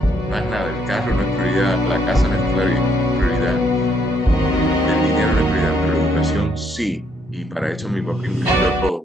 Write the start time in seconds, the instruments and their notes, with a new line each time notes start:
0.02 double bass section B1, cello section B2, trombone section D3 F#3, french horn section F#3, viola section F#4, violin section B4 D5, taiko
1.09 french horn section D4, taiko
2.14 french horn section C#4, taiko
3.21 french horn section B3, taiko
4.25 double bass section D#2, cello section D#3, trombone section F#3 D#4, french horn section C4, viola section F#4, violin section A#4 D#5, taiko
5.32 french horn section A#3, taiko
5.70 french horn section C#4
6.39 reverse cymbal
6.54 timpani B2
6.60 timpani B2
6.68 timpani B2
6.75 timpani B2
6.82 timpani B2
6.91 timpani B2
6.98 timpani B2
7.05 timpani B2
7.13 timpani B2
7.22 timpani B2
7.29 timpani B2
7.36 timpani B2
7.44 timpani B2
7.52 timpani B2
7.61 timpani B2
7.68 timpani B2
7.75 timpani B2
7.82 timpani B2
7.89 timpani B2
7.98 timpani B2
8.04 timpani B2
8.12 timpani B2
8.20 timpani B2
8.27 timpani B2
8.34 timpani B2
8.42 timpani B2
8.47 double bass section B1, trombone section D3 F#3, cello section F#3, violin section F#4, french horn section F#4, viola section F#4 D5, trumpet section F#5, string section F#5, taiko, sub drop
8.51 string section B3 F#4 B4, french horn section B4
8.85 double bass section B1, viola section D4 B4